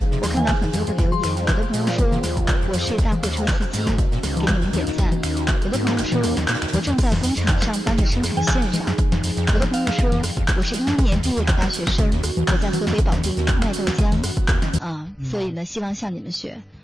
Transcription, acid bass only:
0.12 C3
0.24 D#2
0.48 F3
0.62 F2
0.74 F2
0.87 F2
0.99 F2
1.24 F2
1.49 G#3
1.74 A#2
1.99 F1
2.12 C3
2.24 D#2
2.49 F3
2.62 F2
2.74 F2
2.87 F2
2.99 D#2
3.24 D#2
3.49 F#3
3.74 G#2
3.99 D#1
4.12 A#2
4.24 C#2
4.49 D#3
4.62 D#2
4.74 D#2
4.87 D#2
4.99 D#2
5.24 D#2
5.49 F#3
5.74 G#2
5.99 D#1
6.12 A#2
6.24 D#2
6.37 D#2
6.49 A#2
6.62 D#2
6.73 D#2
6.87 F2
7.12 F2
7.23 F2
7.37 F2
7.62 F1
7.87 F2
7.98 D#3
8.12 F2
8.24 F2
8.37 F2
8.74 G#3
8.87 F#2
9.12 F2
9.23 F2
9.37 F2
9.62 F1
9.87 F2
9.99 D#3
10.12 F2
10.24 F2
10.37 F2
10.74 G#3
10.87 F#2
11.12 D#2
11.23 D#2
11.37 D#2
11.62 D#1
11.87 D#2
11.99 C#3
12.12 D#2
12.24 D#2
12.37 D#2
12.74 F#3
12.87 F2
13.12 D#2
13.24 D#2
13.37 D#2
13.62 D#1
13.87 D#2
13.99 C#3
14.12 D#2
14.24 F#2
14.49 D#2
14.62 D#3
14.74 D#2

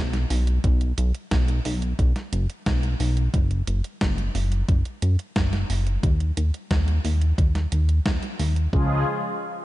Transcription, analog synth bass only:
Already playing: B1
0.30 B1
0.64 B1
0.98 B1
1.32 B1
1.65 B1
1.99 B1
2.33 F#1
2.66 B1
3.00 B1
3.34 F#1
3.68 F#1
4.01 F#1
4.35 F#1
4.69 F#1
5.02 F#2
5.36 F#1
5.70 F#1
6.03 D#2
6.37 D#2
6.71 D#2
7.05 D#2
7.38 D#2
7.72 D#2
8.06 D#2
8.39 D#2
8.73 C#2

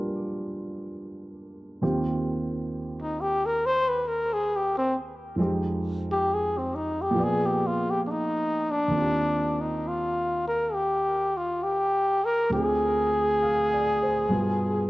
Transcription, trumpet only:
3.02 D#4
3.21 G4
3.46 A#4
3.66 C5
3.89 B4
4.08 A#4
4.33 G#4
4.56 G4
4.78 C4
6.12 G4
6.34 G#4
6.58 C4
6.75 D#4
7.01 G4
7.24 G#4
7.46 G4
7.67 F4
7.90 G4
8.07 D4 D#4
8.71 D4
9.61 D#4
9.88 F4
10.48 A#4
10.74 G4
11.37 F4
11.63 G4
12.25 A#4
12.53 G#4

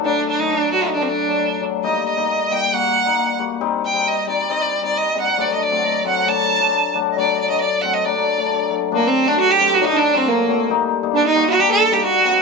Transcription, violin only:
0.05 D4
0.28 D4
0.40 D#4
0.51 D4
0.72 F#4
0.83 D#4
0.93 D4
1.02 C4
1.08 D4
1.84 D#5
2.06 D#5
2.52 G5
2.75 F#5
3.85 G5
4.07 D#5
4.28 D5
4.51 D#5
4.61 D5
4.84 D5
4.97 D#5
5.19 F#5
5.41 D5
5.54 D#5
5.62 D5
6.07 F#5
6.29 A5
7.19 D5
7.41 D5
7.49 D#5
7.60 D5
7.81 F#5
7.94 D#5
8.05 D5
8.95 A#3
9.07 C4
9.28 D4
9.40 F#4
9.51 G4
9.74 F#4
9.85 D#4
9.96 D4
10.17 C4
10.28 A#3
11.16 D4
11.27 D#4
11.49 F#4
11.60 G4
11.71 A4
11.93 G4
12.04 F#4

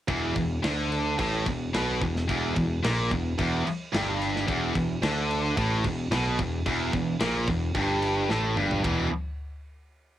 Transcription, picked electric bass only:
0.08 E1
0.36 E1
0.64 D2
1.19 A1
1.46 E1
1.74 B1
2.01 E1
2.29 E1
2.56 E1
2.85 A#1
3.12 E1
3.39 E1
3.94 G1
4.48 E1
4.75 E1
5.02 D2
5.57 A1
5.85 E1
6.11 B1
6.39 E1
6.66 E1
6.93 E1
7.21 A#1
7.48 E1
7.75 G1
8.29 A1
8.56 G1
8.84 E1

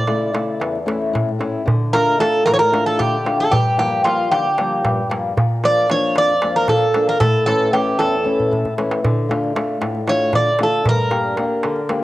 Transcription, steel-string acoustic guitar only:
0.07 C#3 A3 E4
0.33 C#3 A3 E4
0.60 E2
0.86 A3 C#4 E4
1.13 A2
1.39 A3 C#4 E4
1.66 D3
1.93 A3 D4 F4
2.19 A3 D4 F4
2.46 A2
2.72 A3 D4 F4
3.00 D3
3.25 A3 D4 F4
3.52 G2
3.78 F3 G3 A#3
4.05 F3 G3 A#3
4.32 D3
4.58 F3 G3 A#3
4.85 G2
5.09 F3 G3 A#3
5.37 A#2
5.64 F3 A#3 D4
5.90 F3 A#3 D4
6.17 F2
6.43 F3 A#3 D4
6.69 A#2
6.95 F3 A#3 D4
7.22 A2
7.47 E3 A3 C#4
7.72 E3 A3 C#4
8.00 E2
8.24 E3 A3 C#4
8.51 A2
8.78 E3 A3 C#4
9.04 D3
9.29 A3 D4 F4
9.55 A3 D4 F4
9.81 A2
10.07 A3 D4 F4
10.34 D3
10.60 A3 D4 F4
10.86 G2
11.11 A#3 D4 G4
11.38 A#3 D4 G4
11.64 D3
11.89 A#3 D4 G4

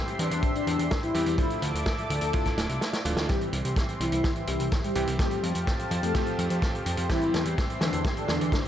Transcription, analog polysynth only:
0.19 D4
0.55 D4
1.03 E4
1.38 E4
2.22 A4
3.29 G3 G4
4.00 E3 E4
4.36 E3 E4
4.84 G3 G4
5.19 G3 G4
6.03 A3 A4
7.10 E3 E4
7.81 D3 D4
8.17 D3 D4
8.65 E4

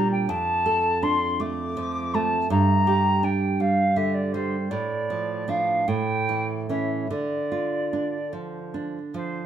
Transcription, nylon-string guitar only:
Already playing: A#2 G3 D4
0.29 F2
0.66 A4
1.03 D4
1.40 A3
1.77 F3
2.14 A3
2.50 G2
2.87 G4
3.23 D4
3.60 G3
3.96 D3
4.34 G3
4.71 A2
5.10 F3
5.48 F3 D4
5.88 A2
6.29 E3
6.69 E3 C#4
7.10 D3
7.52 F4
7.93 D4
8.33 F3
8.74 D4
9.14 F3

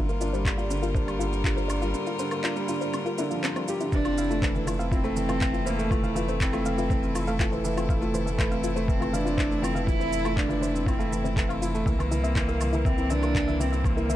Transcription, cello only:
3.92 D4
4.92 C4
5.66 A#3
5.90 A3
6.41 C4
7.90 A3
8.89 C4
9.14 D4
9.62 C4
9.87 E4
10.36 D4
10.86 C4
11.87 A#3
12.85 C4
13.10 D4
13.60 C4
13.85 A#3

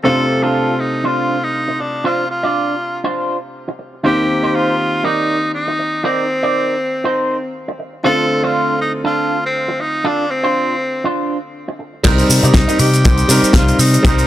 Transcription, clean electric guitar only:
0.04 D4 F4 C5
0.43 D4 F4 A4
1.04 D4 F4 C5
1.68 muted clean electric guitar stroke
1.79 muted clean electric guitar stroke
2.04 D4 F4 C5
2.43 D4 F4 D5
3.04 D4 F4 C5
3.68 muted clean electric guitar stroke
3.79 muted clean electric guitar stroke
4.03 D#4 A#4 C5
4.43 D#4 A#4 C5
5.04 D#4 A#4 D5
5.68 muted clean electric guitar stroke
5.79 muted clean electric guitar stroke
6.04 D#4 A#4 D5
6.43 D#4 A#4 D5
7.04 D#4 A#4 C5
7.68 muted clean electric guitar stroke
7.79 muted clean electric guitar stroke
8.04 D4 F4 C5
8.43 D4 F4 C5
9.04 D4 F4 A4
9.68 muted clean electric guitar stroke
9.79 muted clean electric guitar stroke
10.04 D4 F4 A4
10.43 D4 F4 C5
11.04 D4 F4 C5
11.68 muted clean electric guitar stroke
11.79 muted clean electric guitar stroke
12.04 D#4 G4 A#4 C5
12.43 D#4 G4 A#4 D5
12.68 D#4 G4 A#4 D#5
13.04 D#4 G4 A#4 C5
13.93 muted clean electric guitar stroke
14.04 D#4 G4 A#4 C5

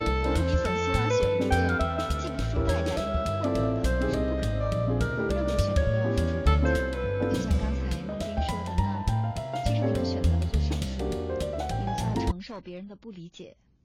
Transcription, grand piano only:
0.23 A#3 D4 E4 C5
1.39 C4 D4 G4 A4
2.56 C#4 E4 G4 A#4
3.44 C4 E4 F4 A4
4.00 C4 D#4 G4 G#4
4.87 C4 D4 F4 G#4
5.17 A3 D4 E4 G4
6.04 B3 C#4 E4 G4
6.62 C4 E4 F4 A4
7.20 B3 D4 F4 A4
8.09 D#5
8.21 E5
8.37 G5
8.48 B5
8.67 A5
8.78 A#5
8.95 A5
9.08 G5
9.24 F5
9.37 E5
9.53 F5
9.66 D5
9.82 C4 D4 G4 A4 C#5
9.95 C5
10.99 A#3 D4 F#4 G4
11.30 C5
11.42 D5
11.53 E5
11.60 F#5
11.71 G5
11.87 G#5
12.00 A5
12.15 A3 C4 E4 F4 A#5

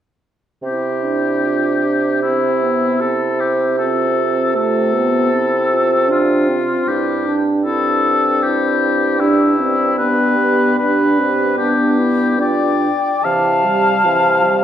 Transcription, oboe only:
0.65 G4
2.22 E4
3.00 A4
3.40 G4
3.79 A4
4.56 A4
6.11 F4
6.88 G4
7.65 A4
8.43 G4
9.20 E4
9.98 B4
10.78 B4
11.58 G4
12.41 D5
13.25 F5

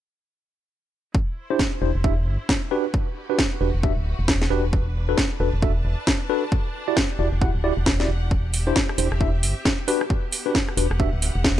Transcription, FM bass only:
1.82 E1
1.95 E1
2.27 G1
3.61 E1
3.75 E1
3.97 D1
4.19 E1
4.50 E1
5.40 E1
5.54 E1
5.85 E1
7.19 E1
7.33 E1
7.55 D1
7.77 E1
8.09 E1
8.98 E1
9.12 E1
9.43 G1
10.77 E1
10.91 E1
11.13 D1
11.36 E1

